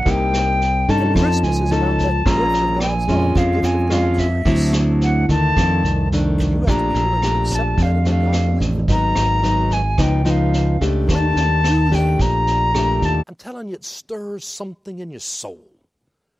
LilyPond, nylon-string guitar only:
\new Staff \with { instrumentName = "Nylon-string guitar" } { \time 4/4 \key f \phrygian \tempo 4 = 109 << { <bes ees' g'>4 r8 <des' ees' a'>4. <cis' ees' a'>8 r8 | <aes des' f'>4 r8 <aes des' f'>4. <aes des' f'>8 r8 | <fis c' e'>4. <ees a d'>4. <ees a d'>4 | \key bes \major <a d' g'>8 r8 <a d' g'>4. <a d' g'>4. |
<ges ces' ees'>4 <ges ces' ees'>8 r8 <f ces' ees'>8 <f ces' ees'>4 <a d' g'>8~ | <a d' g'>4 r8 <a d' g'>4. <a d' g'>4 | } \\ { c2 f2 | bes,2 f2 | d2 f,2 | bes,2 f,2 |
aes,2 des2 | ees2 bes,2 | } >> }